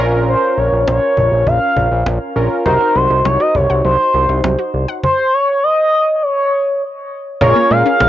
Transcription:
0.00 0.36 A#1 medium
0.00 2.32 C#4 medium
0.00 2.32 F4 medium
0.00 2.32 A#4 medium
0.13 cajon slap soft
0.28 0.59 C5 medium
0.28 cajon slap soft
0.58 0.70 A#1 medium
0.58 0.87 C#5 medium
0.58 cajon slap soft
0.73 0.85 A#1 loud
0.73 cajon slap soft
0.87 1.00 A#1 loud
0.87 1.49 C#5 medium
0.87 cajon slap loud
1.17 1.30 A#1 loud
1.17 cajon bass medium
1.32 1.45 A#1 loud
1.32 cajon slap soft
1.47 1.59 A#1 loud
1.47 2.06 F5 loud
1.47 cajon bass medium
1.77 1.89 A#1 loud
1.77 cajon bass medium
1.91 2.04 A#1 loud
1.91 cajon slap soft
2.06 2.19 A#1 loud
2.06 cajon slap loud
2.36 2.49 A#1 medium
2.36 2.66 C#4 medium
2.36 2.66 F4 medium
2.36 2.66 A#4 medium
2.36 cajon slap soft
2.51 cajon slap soft
2.66 2.78 C2 loud
2.66 2.77 F#3 medium
2.66 4.99 D#4 medium
2.66 4.99 F#4 medium
2.66 2.97 A#4 medium
2.66 4.99 C5 medium
2.66 cajon bass loud
2.81 2.92 C4 medium
2.95 3.08 C2 loud
2.95 3.07 F#3 medium
2.95 3.27 C5 medium
2.95 cajon slap soft
3.10 3.23 C2 medium
3.10 3.22 D#4 medium
3.25 3.38 C2 loud
3.25 3.36 F#3 medium
3.25 3.42 C#5 loud
3.25 cajon slap loud
3.40 3.51 F#4 medium
3.40 3.57 D#5 loud
3.55 3.67 C2 loud
3.55 3.84 C#5 loud
3.55 cajon bass medium
3.70 3.82 C2 medium
3.70 3.81 F#5 medium
3.70 cajon slap soft
3.85 3.97 C2 loud
3.85 3.96 F#3 medium
3.85 4.70 C5 loud
3.85 cajon slap soft
4.14 4.27 C2 loud
4.14 4.25 F#3 medium
4.14 cajon slap soft
4.29 4.42 C2 loud
4.29 4.40 D#4 medium
4.29 cajon slap soft
4.44 4.57 C2 medium
4.44 4.55 F#3 medium
4.44 cajon slap loud
4.59 4.70 F#4 medium
4.74 4.86 C2 medium
4.74 cajon slap soft
4.88 5.00 F#5 medium
4.88 cajon slap soft
5.03 5.35 C5 loud
5.03 cajon bass loud
5.03 cajon slap medium
5.33 5.65 C#5 loud
5.63 6.16 D#5 loud
6.16 6.24 D#5 medium
6.23 6.82 C#5 medium
7.41 7.54 A#1 loud
7.41 7.52 G#3 medium
7.41 8.08 C#4 medium
7.41 8.08 F4 medium
7.41 8.08 G#4 medium
7.41 8.08 A#4 medium
7.41 7.72 C#5 loud
7.41 cajon bass loud
7.56 7.67 A#3 medium
7.71 7.83 A#2 loud
7.71 7.82 G#3 medium
7.71 8.08 F5 loud
7.71 cajon slap soft
7.85 7.97 C#4 medium
7.85 cajon slap soft
8.00 8.08 A#1 loud
8.00 8.08 G#3 medium
8.00 cajon slap loud

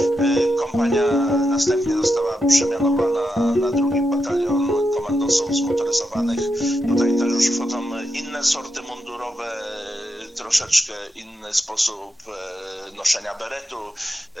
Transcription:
0.00 0.12 A#4 medium
0.19 0.30 C#4 medium
0.36 0.60 A#4 medium
0.74 0.86 A#3 medium
0.92 1.04 G#4 medium
1.11 1.23 C#4 medium
1.30 1.53 C#4 medium
1.67 1.79 F#4 medium
1.86 1.98 D#4 medium
2.03 2.28 A#4 medium
2.41 2.53 C#4 medium
2.61 2.73 A#4 medium
2.80 2.92 C#4 medium
2.99 3.22 A#4 medium
3.36 3.48 A#3 medium
3.55 3.67 F#4 medium
3.73 3.85 C#4 medium
3.92 4.16 C#4 medium
4.29 4.42 F4 medium
4.49 4.61 C#4 medium
4.69 4.94 G#4 medium
5.09 5.22 C#4 soft
5.28 5.42 A#4 soft
5.49 5.63 C#4 medium
5.70 5.98 A#4 medium
6.15 6.29 A#3 soft
6.37 6.52 G#4 soft
6.60 6.75 C#4 medium
6.84 10.55 A#3 soft
6.88 10.60 C#4 soft
6.92 10.64 F4 soft
6.92 10.68 A#4 soft

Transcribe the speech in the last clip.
Y, kompania następnie została przemianowana na drugi batalion komandosów zmotoryzowanych. Tutaj też już wchodzą inne sorty mundurowe, troszeczkę inny sposób y, noszenia beretu,